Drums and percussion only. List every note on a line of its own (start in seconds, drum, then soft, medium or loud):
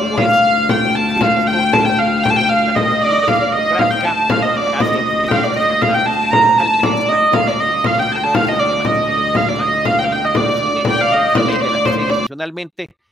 0.18 frame drum medium
0.44 frame drum soft
0.69 frame drum medium
1.21 frame drum medium
1.48 frame drum soft
1.73 frame drum medium
2.25 frame drum medium
2.76 frame drum medium
3.28 frame drum medium
3.54 frame drum soft
3.79 frame drum medium
4.30 frame drum medium
4.55 frame drum soft
4.80 frame drum medium
5.31 frame drum medium
5.57 frame drum soft
5.82 frame drum medium
6.33 frame drum medium
6.83 frame drum medium
7.09 frame drum soft
7.33 frame drum medium
7.59 frame drum soft
7.84 frame drum medium
8.35 frame drum medium
8.60 frame drum soft
8.85 frame drum medium
9.35 frame drum medium
9.60 frame drum soft
9.85 frame drum medium
10.35 frame drum medium
10.60 frame drum soft
10.85 frame drum medium
11.10 frame drum soft
11.35 frame drum medium
11.85 frame drum medium
12.10 frame drum medium